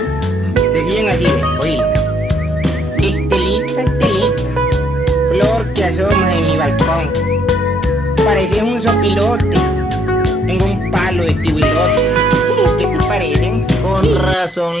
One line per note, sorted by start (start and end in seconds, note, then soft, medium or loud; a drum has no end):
0.00 0.56 F#2 medium
0.00 0.20 E3 medium
0.00 0.52 A3 medium
0.00 0.64 A3 medium
0.00 0.52 C#4 medium
0.00 0.57 C#4 soft
0.00 0.53 E4 medium
0.00 0.54 F#4 medium
0.00 0.38 A4 medium
0.07 0.19 C#2 medium
0.21 0.50 F#2 medium
0.21 0.64 E3 medium
0.21 closed hi-hat medium
0.54 1.00 G#1 medium
0.54 3.07 G#2 medium
0.54 2.94 B3 medium
0.54 2.95 D#4 medium
0.54 1.25 D#4 medium
0.54 2.95 F#4 medium
0.54 1.28 B4 medium
0.54 kick medium
0.54 closed hi-hat medium
0.59 2.96 G#4 medium
0.91 1.94 B3 medium
0.91 closed hi-hat medium
1.11 1.23 B1 medium
1.11 snare soft
1.25 1.54 D#2 medium
1.25 1.45 C#4 medium
1.25 1.45 C#5 medium
1.25 snare loud
1.25 closed hi-hat medium
1.43 3.07 D#4 soft
1.43 1.76 D#5 medium
1.61 1.89 G#1 medium
1.61 2.28 F#3 medium
1.61 closed hi-hat medium
1.79 2.95 D#5 medium
1.95 2.23 G#1 loud
1.95 2.63 B3 medium
1.95 kick medium
1.95 closed hi-hat medium
2.29 2.86 D#2 medium
2.29 3.06 F#3 medium
2.29 kick medium
2.29 closed hi-hat medium
2.64 3.36 B3 medium
2.64 snare loud
2.64 closed hi-hat medium
2.96 3.54 C#2 medium
2.96 3.32 C#3 medium
2.96 5.70 B3 medium
2.96 5.71 D#4 medium
2.96 5.72 E4 medium
2.96 kick medium
2.96 closed hi-hat medium
3.00 5.72 G#4 medium
3.32 6.10 C#3 medium
3.32 4.02 D#4 medium
3.32 4.04 B4 loud
3.32 closed hi-hat medium
3.68 4.71 B3 soft
3.68 closed hi-hat medium
3.87 4.04 C#2 medium
3.87 kick medium
4.02 4.30 G#1 medium
4.02 6.09 D#4 medium
4.02 4.22 C#5 medium
4.02 snare loud
4.02 closed hi-hat medium
4.22 4.36 B4 medium
4.37 4.65 B1 medium
4.37 5.06 E3 soft
4.37 closed hi-hat medium
4.56 5.72 B4 medium
4.72 5.00 C#2 loud
4.72 5.40 B3 medium
4.72 kick medium
4.72 closed hi-hat medium
5.06 5.35 C#2 medium
5.06 5.75 E3 medium
5.06 kick medium
5.06 closed hi-hat medium
5.41 5.69 B1 medium
5.41 6.18 B3 medium
5.41 snare loud
5.41 closed hi-hat medium
5.75 6.04 E1 medium
5.75 7.14 E3 medium
5.75 6.10 B3 medium
5.75 6.10 D#4 medium
5.75 6.11 E4 soft
5.75 6.11 F#4 medium
5.75 closed hi-hat medium
6.09 6.53 F#1 medium
6.09 8.84 F#2 medium
6.09 8.82 A3 medium
6.09 6.78 C#4 medium
6.09 8.82 C#4 medium
6.09 8.83 E4 medium
6.09 6.82 C#5 loud
6.09 kick medium
6.09 closed hi-hat medium
6.14 8.84 G#5 medium
6.45 7.47 A3 medium
6.45 closed hi-hat medium
6.65 6.80 A1 medium
6.79 7.07 C#2 medium
6.79 8.85 C#4 medium
6.79 7.48 B4 medium
6.79 snare loud
6.79 closed hi-hat medium
6.98 closed hi-hat soft
7.14 7.42 F#1 loud
7.14 7.83 E3 medium
7.14 closed hi-hat medium
7.48 7.76 F#1 medium
7.48 8.16 A3 medium
7.48 8.20 B4 medium
7.48 kick medium
7.48 closed hi-hat medium
7.83 8.39 C#2 medium
7.83 8.51 E3 medium
7.83 kick medium
7.83 closed hi-hat medium
8.18 9.20 A3 medium
8.18 8.83 A4 medium
8.18 snare medium
8.18 closed hi-hat medium
8.52 9.88 E3 medium
8.52 kick medium
8.52 closed hi-hat medium
8.85 9.29 F#1 medium
8.85 11.61 F#2 medium
8.85 11.57 A3 medium
8.85 9.54 C#4 medium
8.85 11.58 C#4 medium
8.85 11.59 E4 medium
8.85 9.58 G#4 medium
8.85 closed hi-hat medium
8.90 11.60 G#4 medium
9.21 10.23 A3 medium
9.21 closed hi-hat medium
9.40 9.52 F#1 medium
9.40 kick medium
9.55 9.82 C#2 medium
9.55 11.70 C#4 medium
9.55 10.07 F#4 medium
9.55 snare loud
9.55 closed hi-hat medium
9.89 10.17 G#1 medium
9.89 10.57 E3 medium
9.89 closed hi-hat medium
10.08 11.23 F#4 medium
10.25 10.93 A3 medium
10.25 kick medium
10.25 closed hi-hat medium
10.42 10.55 A1 medium
10.59 10.75 A1 medium
10.59 11.27 E3 medium
10.59 kick medium
10.59 closed hi-hat medium
10.77 11.05 G#1 medium
10.94 11.70 A3 medium
10.94 snare soft
11.11 11.24 F#1 medium
11.27 11.55 F#1 medium
11.27 11.70 E3 medium
11.27 mid tom medium
11.47 floor tom medium
11.60 11.90 G#1 medium
11.60 14.11 G#2 medium
11.60 13.98 B3 medium
11.60 13.99 D#4 medium
11.60 14.00 F#4 medium
11.60 11.95 D#5 loud
11.60 kick loud
11.60 crash medium
11.64 14.00 G#4 medium
11.95 12.39 G#1 medium
11.95 12.65 B3 medium
11.95 12.15 B4 medium
11.95 closed hi-hat medium
12.16 12.67 B4 loud
12.16 snare soft
12.16 closed hi-hat soft
12.31 14.11 F#3 medium
12.31 snare loud
12.31 closed hi-hat medium
12.65 13.21 G#1 medium
12.65 13.34 B3 medium
12.65 12.85 G#4 medium
12.65 kick medium
12.65 closed hi-hat medium
12.84 12.97 F#4 medium
12.98 13.68 D#4 medium
12.98 13.98 F#4 medium
12.98 kick medium
12.98 closed hi-hat medium
13.34 13.62 A1 medium
13.34 14.34 B3 medium
13.34 kick medium
13.34 closed hi-hat medium
13.68 13.96 B1 medium
13.68 14.34 D#4 medium
13.68 snare loud
13.68 closed hi-hat medium
14.01 14.31 C#2 medium
14.01 14.34 C#3 medium
14.01 14.34 B3 medium
14.01 14.34 D#4 medium
14.01 14.34 E4 medium
14.01 kick medium
14.01 closed hi-hat medium
14.06 14.34 G#4 medium